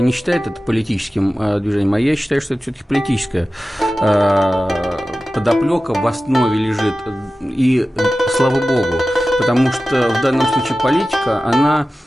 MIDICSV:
0, 0, Header, 1, 2, 480
1, 0, Start_track
1, 0, Tempo, 841515
1, 208, Time_signature, 4, 2, 24, 8
1, 1173, Tempo, 865801
1, 2613, Tempo, 839161
1, 4053, Tempo, 788436
1, 6851, End_track
2, 0, Start_track
2, 0, Title_t, "Pipa"
2, 0, Program_c, 0, 105
2, 0, Note_on_c, 0, 50, 49
2, 0, Note_on_c, 0, 71, 71
2, 177, Note_off_c, 0, 71, 0
2, 184, Note_on_c, 0, 67, 61
2, 678, Note_off_c, 0, 50, 0
2, 1659, Note_off_c, 0, 67, 0
2, 1666, Note_on_c, 0, 67, 60
2, 2122, Note_off_c, 0, 67, 0
2, 2136, Note_on_c, 0, 45, 39
2, 2148, Note_on_c, 0, 69, 73
2, 2179, Note_off_c, 0, 69, 0
2, 2186, Note_on_c, 0, 69, 46
2, 2224, Note_off_c, 0, 69, 0
2, 2235, Note_on_c, 0, 69, 51
2, 2270, Note_off_c, 0, 69, 0
2, 2289, Note_on_c, 0, 69, 41
2, 2318, Note_off_c, 0, 69, 0
2, 2325, Note_on_c, 0, 69, 43
2, 2356, Note_off_c, 0, 69, 0
2, 2363, Note_on_c, 0, 69, 37
2, 2398, Note_off_c, 0, 69, 0
2, 2415, Note_on_c, 0, 69, 44
2, 2445, Note_off_c, 0, 69, 0
2, 2452, Note_on_c, 0, 69, 39
2, 2474, Note_off_c, 0, 69, 0
2, 2481, Note_on_c, 0, 69, 50
2, 2520, Note_off_c, 0, 69, 0
2, 2541, Note_on_c, 0, 69, 44
2, 2572, Note_off_c, 0, 69, 0
2, 2637, Note_on_c, 0, 67, 73
2, 2662, Note_off_c, 0, 67, 0
2, 2669, Note_on_c, 0, 67, 45
2, 2704, Note_off_c, 0, 67, 0
2, 2717, Note_on_c, 0, 67, 51
2, 2750, Note_off_c, 0, 67, 0
2, 2762, Note_on_c, 0, 67, 42
2, 2794, Note_off_c, 0, 67, 0
2, 2801, Note_on_c, 0, 67, 51
2, 2836, Note_off_c, 0, 67, 0
2, 2852, Note_on_c, 0, 67, 43
2, 2881, Note_off_c, 0, 67, 0
2, 2888, Note_on_c, 0, 67, 49
2, 2923, Note_off_c, 0, 67, 0
2, 2930, Note_on_c, 0, 67, 38
2, 2955, Note_off_c, 0, 67, 0
2, 2962, Note_on_c, 0, 67, 47
2, 2999, Note_off_c, 0, 67, 0
2, 3006, Note_on_c, 0, 67, 44
2, 3047, Note_off_c, 0, 67, 0
2, 3084, Note_on_c, 0, 52, 43
2, 3103, Note_on_c, 0, 64, 76
2, 3325, Note_off_c, 0, 64, 0
2, 3352, Note_on_c, 0, 62, 67
2, 3570, Note_off_c, 0, 62, 0
2, 3578, Note_off_c, 0, 45, 0
2, 3582, Note_on_c, 0, 69, 70
2, 3803, Note_off_c, 0, 69, 0
2, 3833, Note_on_c, 0, 67, 68
2, 4524, Note_off_c, 0, 67, 0
2, 4533, Note_off_c, 0, 52, 0
2, 4548, Note_on_c, 0, 71, 79
2, 4577, Note_off_c, 0, 71, 0
2, 4584, Note_on_c, 0, 71, 63
2, 4621, Note_off_c, 0, 71, 0
2, 4628, Note_on_c, 0, 71, 64
2, 4668, Note_off_c, 0, 71, 0
2, 4676, Note_on_c, 0, 71, 60
2, 4713, Note_off_c, 0, 71, 0
2, 4724, Note_on_c, 0, 71, 67
2, 4757, Note_off_c, 0, 71, 0
2, 4764, Note_on_c, 0, 71, 53
2, 4793, Note_off_c, 0, 71, 0
2, 4800, Note_on_c, 0, 71, 59
2, 4840, Note_off_c, 0, 71, 0
2, 4861, Note_on_c, 0, 71, 51
2, 4882, Note_off_c, 0, 71, 0
2, 4889, Note_on_c, 0, 71, 58
2, 4926, Note_off_c, 0, 71, 0
2, 4933, Note_on_c, 0, 71, 54
2, 4965, Note_off_c, 0, 71, 0
2, 4972, Note_on_c, 0, 71, 53
2, 5012, Note_off_c, 0, 71, 0
2, 5022, Note_on_c, 0, 71, 52
2, 5056, Note_off_c, 0, 71, 0
2, 5063, Note_on_c, 0, 71, 62
2, 5101, Note_off_c, 0, 71, 0
2, 5115, Note_on_c, 0, 71, 50
2, 5149, Note_off_c, 0, 71, 0
2, 5162, Note_on_c, 0, 71, 62
2, 5194, Note_off_c, 0, 71, 0
2, 5209, Note_on_c, 0, 71, 56
2, 5240, Note_off_c, 0, 71, 0
2, 5260, Note_on_c, 0, 71, 68
2, 5283, Note_off_c, 0, 71, 0
2, 5290, Note_on_c, 0, 71, 62
2, 5323, Note_off_c, 0, 71, 0
2, 5330, Note_on_c, 0, 71, 72
2, 5353, Note_off_c, 0, 71, 0
2, 5360, Note_on_c, 0, 71, 59
2, 5401, Note_off_c, 0, 71, 0
2, 5421, Note_on_c, 0, 71, 73
2, 5454, Note_off_c, 0, 71, 0
2, 5509, Note_on_c, 0, 67, 69
2, 5547, Note_off_c, 0, 67, 0
2, 5565, Note_on_c, 0, 67, 54
2, 5597, Note_off_c, 0, 67, 0
2, 5614, Note_on_c, 0, 67, 57
2, 5643, Note_off_c, 0, 67, 0
2, 5651, Note_on_c, 0, 67, 45
2, 5683, Note_off_c, 0, 67, 0
2, 5692, Note_on_c, 0, 67, 49
2, 5725, Note_off_c, 0, 67, 0
2, 5741, Note_on_c, 0, 67, 44
2, 5771, Note_off_c, 0, 67, 0
2, 5785, Note_on_c, 0, 67, 56
2, 5814, Note_off_c, 0, 67, 0
2, 5832, Note_on_c, 0, 67, 52
2, 5857, Note_off_c, 0, 67, 0
2, 5864, Note_on_c, 0, 67, 64
2, 5896, Note_off_c, 0, 67, 0
2, 5929, Note_on_c, 0, 67, 61
2, 5950, Note_off_c, 0, 67, 0
2, 5975, Note_on_c, 0, 45, 54
2, 6021, Note_on_c, 0, 69, 90
2, 6037, Note_off_c, 0, 69, 0
2, 6045, Note_on_c, 0, 69, 59
2, 6073, Note_off_c, 0, 69, 0
2, 6096, Note_on_c, 0, 69, 63
2, 6121, Note_off_c, 0, 69, 0
2, 6135, Note_on_c, 0, 69, 49
2, 6161, Note_off_c, 0, 69, 0
2, 6172, Note_on_c, 0, 69, 55
2, 6194, Note_off_c, 0, 69, 0
2, 6201, Note_on_c, 0, 69, 54
2, 6236, Note_off_c, 0, 69, 0
2, 6260, Note_on_c, 0, 69, 59
2, 6288, Note_off_c, 0, 69, 0
2, 6309, Note_on_c, 0, 69, 56
2, 6334, Note_off_c, 0, 69, 0
2, 6341, Note_on_c, 0, 69, 56
2, 6371, Note_off_c, 0, 69, 0
2, 6384, Note_on_c, 0, 69, 62
2, 6414, Note_off_c, 0, 69, 0
2, 6464, Note_on_c, 0, 67, 85
2, 6682, Note_off_c, 0, 67, 0
2, 6704, Note_on_c, 0, 69, 86
2, 6851, Note_off_c, 0, 45, 0
2, 6851, Note_off_c, 0, 69, 0
2, 6851, End_track
0, 0, End_of_file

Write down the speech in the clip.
не считает это политическим э, движением, а я считаю, что это все-таки политическая э, подоплека в основе лежит. И слава богу, потому что в данном случае политика, она